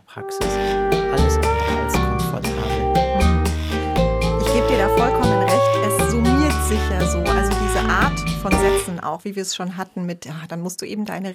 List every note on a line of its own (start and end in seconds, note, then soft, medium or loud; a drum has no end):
0.18 1.20 G4 medium
0.41 1.13 G1 medium
0.41 0.91 D3 medium
0.41 0.90 G3 medium
0.41 0.91 A#3 medium
0.41 0.91 D4 medium
0.41 0.92 D4 medium
0.41 0.92 G4 medium
0.41 high bongo medium
0.41 high conga soft
0.41 long guiro medium
0.41 maracas medium
0.66 high conga soft
0.66 maracas soft
0.91 1.16 G3 soft
0.91 1.17 A#3 soft
0.91 1.16 D4 soft
0.91 1.15 G4 medium
0.91 1.41 A#4 medium
0.91 high bongo medium
0.91 high conga medium
0.91 short guiro medium
0.91 claves medium
0.91 maracas soft
1.16 1.90 D2 medium
1.16 1.42 G3 soft
1.16 1.42 A#3 medium
1.16 1.42 D4 medium
1.16 1.41 G4 medium
1.16 1.43 A4 medium
1.16 high conga medium
1.16 short guiro medium
1.16 maracas medium
1.43 1.96 A#4 loud
1.43 1.67 D5 medium
1.43 muted steel-string acoustic guitar stroke soft
1.43 high bongo medium
1.43 high conga soft
1.43 long guiro medium
1.43 maracas medium
1.67 1.91 G3 medium
1.67 1.92 A#3 medium
1.67 1.92 D4 medium
1.67 1.92 G4 medium
1.67 1.93 A#4 medium
1.67 high conga soft
1.67 maracas soft
1.92 3.14 C2 medium
1.92 2.42 G3 soft
1.92 2.43 A#3 soft
1.92 2.43 D4 soft
1.92 2.32 F#4 medium
1.92 2.18 D5 medium
1.92 high bongo medium
1.92 low bongo medium
1.92 high conga medium
1.92 short guiro medium
1.92 claves medium
1.92 maracas soft
2.19 high conga medium
2.19 short guiro medium
2.19 maracas medium
2.43 2.93 C3 medium
2.43 2.93 D#3 medium
2.43 2.94 A#3 medium
2.43 2.94 C4 medium
2.43 2.94 G4 medium
2.43 high bongo medium
2.43 high conga soft
2.43 long guiro medium
2.43 claves medium
2.43 maracas medium
2.70 2.94 G4 medium
2.70 high bongo soft
2.70 high conga soft
2.70 maracas soft
2.94 3.19 D#3 soft
2.94 3.19 A#3 soft
2.94 3.20 C4 medium
2.94 3.18 C4 soft
2.94 3.17 G4 medium
2.94 high bongo medium
2.94 high conga medium
2.94 short guiro medium
2.94 maracas soft
3.18 3.92 D#2 medium
3.18 3.44 D#3 soft
3.18 3.44 A#3 medium
3.18 3.44 C4 medium
3.18 3.70 D#4 medium
3.18 3.44 G4 medium
3.18 high bongo soft
3.18 high conga soft
3.18 short guiro medium
3.18 claves medium
3.18 maracas medium
3.45 muted steel-string acoustic guitar stroke medium
3.45 high bongo medium
3.45 high conga soft
3.45 long guiro medium
3.45 maracas medium
3.70 3.94 D#3 medium
3.70 3.96 A#3 medium
3.70 3.95 C4 medium
3.70 3.95 G4 medium
3.70 3.96 G4 medium
3.70 high bongo soft
3.70 high conga soft
3.70 maracas soft
3.96 5.16 A1 medium
3.96 4.45 D#3 soft
3.96 4.46 A#3 soft
3.96 4.46 C4 soft
3.96 4.47 G4 medium
3.96 4.46 C5 medium
3.96 high bongo medium
3.96 low bongo medium
3.96 high conga medium
3.96 short guiro medium
3.96 maracas soft
4.21 5.19 A4 medium
4.21 high conga medium
4.21 short guiro medium
4.21 claves medium
4.21 maracas medium
4.45 4.96 E3 medium
4.45 4.96 G3 medium
4.45 4.96 C#4 medium
4.45 4.97 E4 medium
4.45 high bongo medium
4.45 high conga soft
4.45 long guiro medium
4.45 maracas medium
4.73 high conga soft
4.73 maracas soft
4.97 5.21 E3 soft
4.97 5.22 G3 medium
4.97 5.22 C#4 soft
4.97 5.20 E4 medium
4.97 5.47 G4 medium
4.97 high bongo medium
4.97 high conga medium
4.97 short guiro medium
4.97 claves medium
4.97 maracas soft
5.21 5.95 A2 medium
5.21 5.47 G3 soft
5.21 5.47 C#4 medium
5.21 5.46 E4 medium
5.21 5.46 B4 medium
5.21 high conga medium
5.21 short guiro medium
5.21 maracas medium
5.48 5.95 C#5 loud
5.48 5.73 C#5 medium
5.48 muted steel-string acoustic guitar stroke soft
5.48 high bongo medium
5.48 high conga soft
5.48 long guiro medium
5.48 maracas medium
5.73 5.98 G3 medium
5.73 5.98 C#4 medium
5.73 5.98 E4 medium
5.73 5.99 G4 medium
5.73 high conga soft
5.73 maracas soft
5.98 7.19 D2 medium
5.98 6.48 E3 soft
5.98 6.48 G3 soft
5.98 6.49 C#4 soft
5.98 6.49 E4 medium
5.98 6.11 G4 medium
5.98 6.24 C#5 medium
5.98 high bongo medium
5.98 low bongo medium
5.98 high conga medium
5.98 short guiro medium
5.98 claves medium
5.98 maracas soft
6.24 6.96 F#4 medium
6.24 6.74 F#4 medium
6.24 high conga medium
6.24 short guiro medium
6.24 maracas medium
6.49 6.98 D3 medium
6.49 6.99 A3 medium
6.49 7.00 D4 medium
6.49 7.00 F#4 medium
6.49 high bongo medium
6.49 high conga soft
6.49 long guiro medium
6.49 claves medium
6.49 maracas medium
6.75 7.00 A4 medium
6.75 high bongo soft
6.75 high conga soft
6.75 maracas soft
6.99 7.24 D3 soft
6.99 7.24 A3 soft
6.99 7.25 D4 soft
6.99 7.25 D4 medium
6.99 7.25 F#4 medium
6.99 high bongo medium
6.99 high conga medium
6.99 short guiro medium
6.99 maracas soft
7.25 7.98 A1 medium
7.25 7.50 A3 soft
7.25 7.51 D4 medium
7.25 7.50 F#4 medium
7.25 7.75 F#4 medium
7.25 7.53 G4 medium
7.25 high bongo soft
7.25 high conga soft
7.25 short guiro medium
7.25 claves medium
7.25 maracas medium
7.51 8.02 F#4 medium
7.51 muted steel-string acoustic guitar stroke medium
7.51 high bongo medium
7.51 high conga soft
7.51 long guiro medium
7.51 maracas medium
7.76 8.00 A3 medium
7.76 8.01 D4 medium
7.76 8.00 F#4 medium
7.76 8.01 A4 medium
7.76 high bongo soft
7.76 high conga soft
7.76 maracas soft
8.01 8.46 G1 medium
8.01 8.51 D3 soft
8.01 8.51 A3 soft
8.01 8.51 D4 soft
8.01 8.52 F#4 soft
8.01 8.50 D5 medium
8.01 high bongo medium
8.01 low bongo medium
8.01 high conga medium
8.01 short guiro medium
8.01 maracas soft
8.26 high conga medium
8.26 short guiro medium
8.26 claves medium
8.26 maracas medium
8.51 8.75 G1 medium
8.51 8.72 G2 medium
8.51 8.72 D3 medium
8.51 8.75 G3 medium
8.51 8.72 G3 medium
8.51 8.73 A#3 medium
8.51 8.75 D4 medium
8.51 8.73 D4 medium
8.51 8.76 G4 medium
8.51 8.73 G4 medium
8.51 8.76 A#4 medium
8.51 low bongo medium
8.51 low conga medium
8.51 long guiro medium
8.51 claves medium
8.51 maracas medium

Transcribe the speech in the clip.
Praxis alles andere als komfortabel. Hm. Ich gebe dir da vollkommen recht. Es summiert sich ja so. Also diese Art von Sätzen auch, wie wir es schon hatten mit, ja, dann musst du eben deine